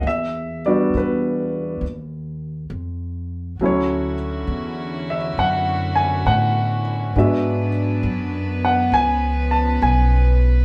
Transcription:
0.03 upright bass E2
0.07 grand piano E5
0.66 grand piano G3 B3 D4 F#4 D5
0.94 upright bass E2, grand piano B4
1.81 upright bass D#2
2.70 upright bass F2
3.59 upright bass D2, string section D3 C#4 E4 F#4, grand piano F#3 A3 C#4
3.63 grand piano E4 C#5
4.47 upright bass E2
5.10 grand piano E5
5.38 upright bass F#2, grand piano F#5
5.95 grand piano G#5
6.26 upright bass A2, grand piano F#5
7.13 upright bass G#2, string section F#3 B3 D4 B4, grand piano G#3 B3 D4
7.18 grand piano F#4 E5
8.03 upright bass F#2
8.65 grand piano F#5
8.92 upright bass C#2, string section F3 C#4, grand piano G#5
9.51 grand piano A5
9.82 upright bass B1, grand piano G#5

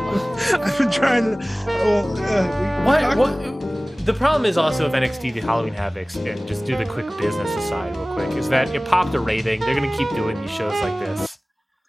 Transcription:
Already playing: upright bass G1, grand piano C3 F3, tenor saxophone C4, trumpet C5
0.00 grand piano A#3 E4 A4
0.21 muted upright bass stroke, open hi-hat
0.32 upright bass G1, tenor saxophone A#3, trumpet A#4, open hi-hat
0.56 tenor saxophone D4, trumpet D5
0.70 closed hi-hat
0.95 grand piano D3 G3 C4 F4 A#4
1.07 open hi-hat
1.43 upright bass G1, open hi-hat
1.66 tenor saxophone A#3, trumpet A#4
1.79 closed hi-hat
2.03 grand piano C3 F3 A#3 E4 A4, open hi-hat
2.15 tenor saxophone G3, trumpet G4, closed hi-hat
2.39 tenor saxophone D3, trumpet D4, open hi-hat
2.52 upright bass G1, open hi-hat
2.77 grand piano D3 G3 C4 F4 A#4
2.88 closed hi-hat
3.12 grand piano D3 G3 C4 F4 A4, snare
3.25 closed hi-hat
3.48 muted upright bass stroke
3.60 upright bass F1, grand piano D#3 G#3 D4 G4 A#4, ride
3.74 snare
3.86 snare
3.97 upright bass G#1, hi-hat pedal, ride
4.21 ride
4.32 upright bass A#1, tenor saxophone G#3, hi-hat pedal, ride
4.56 grand piano G3 C4 F4 A#4 D5, tenor saxophone A#3, ride
4.69 upright bass C2, tenor saxophone C4, ride
5.05 upright bass D2, hi-hat pedal, ride
5.29 ride
5.41 upright bass D#2, grand piano F3 A#3 D#4 G#4 C5, ride
5.77 upright bass F2, ride
6.13 upright bass G2, grand piano F3 A#3 D#4 G#4 C5, hi-hat pedal, ride
6.26 snare
6.37 snare, ride
6.49 upright bass G#2, tenor saxophone G#3, hi-hat pedal
6.72 tenor saxophone C4, kick
6.85 upright bass F2, tenor saxophone A#3, ride
6.96 tenor saxophone D#4
7.09 tenor saxophone G4, snare
7.22 upright bass D#2, grand piano F3 A#3 D#4 G#4 C5, tenor saxophone C5, hi-hat pedal, ride
7.44 tenor saxophone A#4
7.57 upright bass D2, tenor saxophone G#4, ride
7.81 tenor saxophone F4
7.93 upright bass C#2, tenor saxophone E4, ride
8.06 tenor saxophone F#4
8.17 grand piano D#3 G#3 C#4 F#4 B4, tenor saxophone E4, snare
8.29 upright bass E2, tenor saxophone D#4, hi-hat pedal, ride
8.52 tenor saxophone B3, snare
8.66 upright bass D#2, tenor saxophone A#3, hi-hat pedal, ride
8.77 upright bass C#2
8.89 upright bass B1, ride
9.02 upright bass C#2, grand piano C#3 F#3 B3 E4 A#4, ride
9.15 snare
9.27 snare
9.37 upright bass B1, hi-hat pedal, ride
9.61 tenor saxophone A#4, ride
9.74 upright bass D#2, tenor saxophone G#4, ride
9.98 tenor saxophone B4
10.10 upright bass E2, grand piano D#3 G#3 C#4 F#4 B4, tenor saxophone A#4, ride
10.34 tenor saxophone C#4, snare
10.46 upright bass F#2, tenor saxophone E4, hi-hat pedal, ride
10.70 tenor saxophone G#4, snare, ride
10.82 upright bass G#2, tenor saxophone F#4, hi-hat pedal, ride
11.05 tenor saxophone D#4, ride
11.18 upright bass E2, grand piano D#3 G#3 C#4 F#4 B4, tenor saxophone E4, ride

